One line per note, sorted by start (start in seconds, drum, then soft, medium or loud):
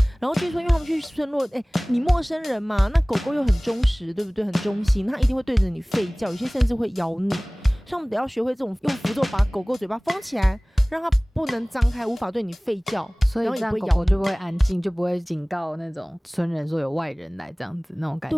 0.00 closed hi-hat medium
0.34 snare loud
0.34 closed hi-hat medium
0.69 kick loud
0.69 open hi-hat medium
1.03 closed hi-hat medium
1.40 closed hi-hat medium
1.74 snare loud
1.74 closed hi-hat medium
2.08 kick medium
2.08 closed hi-hat medium
2.44 closed hi-hat loud
2.79 kick medium
2.79 closed hi-hat medium
2.95 kick medium
3.13 snare loud
3.13 closed hi-hat medium
3.47 kick loud
3.47 open hi-hat medium
3.66 snare soft
3.83 kick loud
3.83 closed hi-hat medium
4.19 closed hi-hat medium
4.54 snare loud
4.54 closed hi-hat medium
4.88 kick medium
4.88 closed hi-hat medium
5.23 kick medium
5.23 closed hi-hat loud
5.57 kick loud
5.57 closed hi-hat medium
5.92 snare loud
5.92 closed hi-hat medium
6.26 open hi-hat medium
6.45 snare soft
6.60 kick loud
6.60 closed hi-hat medium
6.96 closed hi-hat medium
7.30 snare loud
7.30 closed hi-hat medium
7.65 kick medium
7.65 closed hi-hat medium
8.88 snare medium
9.05 snare medium
9.23 snare loud
9.39 kick loud
9.39 closed hi-hat medium
9.74 closed hi-hat medium
10.08 cross-stick loud
10.08 closed hi-hat medium
10.42 kick medium
10.42 closed hi-hat medium
10.78 kick medium
10.78 closed hi-hat medium
11.12 kick medium
11.12 closed hi-hat medium
11.47 cross-stick loud
11.47 closed hi-hat medium
11.81 kick medium
11.81 open hi-hat medium
12.01 cross-stick soft
12.17 closed hi-hat medium
12.52 closed hi-hat medium
12.86 cross-stick medium
12.86 closed hi-hat medium
13.21 kick medium
13.21 closed hi-hat medium
13.56 closed hi-hat medium
13.91 kick medium
13.91 closed hi-hat medium
14.08 kick medium
14.24 cross-stick loud
14.24 closed hi-hat medium
14.59 kick medium
14.59 open hi-hat medium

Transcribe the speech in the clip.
然后据说，因为他们去村落，哎、你陌生人嘛，那狗狗又很忠实，对不对？很忠心，它一定会对着你吠叫，有些甚至会咬你。所以我们得要学会这种用符咒把狗狗嘴巴封起来，让它不能张开，无法对你吠叫。所以然后也不会咬你就不会安静，就不会警告那种村人说有外人来这样子那种感觉。